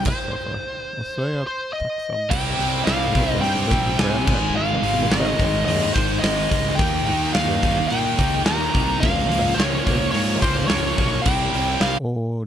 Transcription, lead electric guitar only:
0.06 1.46 C5 medium
1.47 1.73 C5 medium
1.73 2.32 D#5 medium
2.30 2.85 G5 loud
2.85 3.41 F5 loud
3.41 4.00 G5 medium
4.00 4.56 G#5 medium
4.56 5.13 F5 loud
5.12 5.64 D#5 medium
5.66 5.94 D#5 medium
5.94 6.19 C5 medium
6.19 6.73 D#5 medium
6.75 7.33 G5 loud
7.34 7.86 F5 loud
7.88 8.41 G5 loud
8.46 9.04 A#5 loud
9.00 9.59 F5 loud
9.54 10.10 C#5 medium
10.11 10.38 C#5 medium
10.42 10.67 C5 medium
10.68 11.20 C#5 medium
11.22 11.81 G5 loud
11.82 11.99 F5 loud

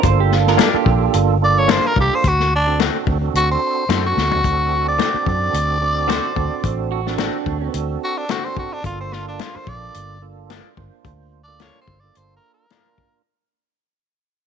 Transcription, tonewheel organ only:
0.04 0.69 A#3 medium
0.04 0.69 D4 medium
0.04 0.69 F4 medium
0.04 0.69 A4 loud
0.74 1.38 A#3 medium
0.74 1.38 D4 medium
0.74 1.38 F4 medium
0.74 1.38 A4 loud
1.42 1.94 A#3 medium
1.42 1.94 D4 medium
1.42 1.94 F4 medium
1.42 1.94 A4 medium
1.97 2.24 A#3 medium
1.97 2.24 D4 medium
1.97 2.24 F4 medium
1.97 2.24 A4 medium
2.66 3.18 C4 medium
2.66 3.18 D4 medium
2.66 3.18 F#4 medium
2.66 3.18 A4 medium
3.21 3.85 C4 medium
3.21 3.85 D4 medium
3.21 3.85 F#4 medium
3.21 3.85 A4 medium
3.89 4.41 C4 medium
3.89 4.41 D4 medium
3.89 4.41 F#4 medium
3.89 4.41 A4 medium
4.44 5.10 C4 medium
4.44 5.10 D4 medium
4.44 5.09 F#4 medium
4.44 5.10 A4 medium
5.13 5.78 C4 medium
5.13 5.78 D4 medium
5.13 5.78 F#4 medium
5.13 5.78 A4 medium
5.81 6.34 C4 medium
5.81 6.33 D4 medium
5.81 6.34 F#4 medium
5.81 6.33 A4 medium
6.36 7.02 C4 medium
6.36 7.02 D4 medium
6.36 7.02 F#4 medium
6.36 7.02 A4 loud
7.07 7.58 C4 medium
7.07 7.58 D4 medium
7.07 7.58 F#4 medium
7.07 7.58 A4 medium
7.61 8.26 C4 medium
7.61 8.25 D4 medium
7.61 8.25 F#4 medium
7.61 8.26 A4 loud
8.29 8.81 C4 medium
8.29 8.81 D4 medium
8.29 8.81 F#4 medium
8.29 8.81 A4 medium
8.84 9.50 A#3 medium
8.84 9.50 D4 medium
8.84 9.50 F4 medium
8.84 9.50 A4 medium
9.54 10.19 A#3 medium
9.54 10.18 D4 medium
9.54 10.19 F4 medium
9.54 10.18 A4 medium
10.22 10.74 A#3 medium
10.22 10.74 D4 medium
10.22 10.74 F4 medium
10.22 10.74 A4 medium
10.77 11.43 A#3 medium
10.77 11.42 D4 medium
10.77 11.43 F4 medium
10.77 11.43 C5 medium
11.48 11.99 A#3 medium
11.48 11.99 D4 medium
11.48 11.99 F4 medium
11.48 11.99 A4 medium
12.03 12.67 A#3 medium
12.03 12.66 D4 medium
12.03 12.67 F4 medium
12.03 12.67 A4 medium
12.71 13.22 A#3 medium
12.71 13.22 D4 medium
12.71 13.22 F4 medium
12.71 13.22 A#4 medium

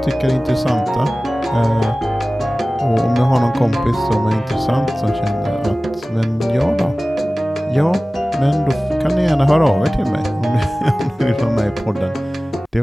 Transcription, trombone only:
0.12 0.65 F#2 medium
0.69 0.86 A#2 medium
0.87 0.96 C#3 medium
1.06 1.24 B2 medium
1.25 1.43 A#2 medium
1.45 1.76 C#3 medium
1.76 1.81 A#2 medium
1.82 1.91 B2 medium
2.02 2.20 A#2 medium
2.21 2.39 G#2 medium
2.40 2.58 G#2 medium
2.59 2.77 B2 medium
2.79 3.14 A#2 medium
3.17 3.52 C#3 medium
3.75 3.83 F3 medium
3.95 4.29 C#3 medium
4.51 4.86 C3 medium
4.89 5.61 G#2 medium

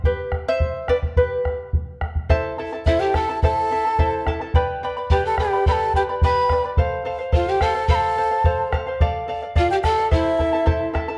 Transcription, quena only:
2.85 3.01 E5 medium
3.00 3.16 G5 medium
3.15 3.42 A5 medium
3.43 4.23 A5 medium
5.11 5.24 G5 medium
5.26 5.38 A5 medium
5.40 5.65 G5 medium
5.68 5.73 B5 medium
5.72 5.93 A5 medium
5.96 6.02 G5 medium
6.24 6.62 B5 medium
7.35 7.51 F5 medium
7.49 7.64 G5 medium
7.63 7.90 A5 loud
7.91 7.96 B5 medium
7.95 8.70 A5 medium
9.57 9.70 F5 medium
9.70 9.76 G5 medium
9.84 10.10 A5 medium
10.12 10.91 E5 medium

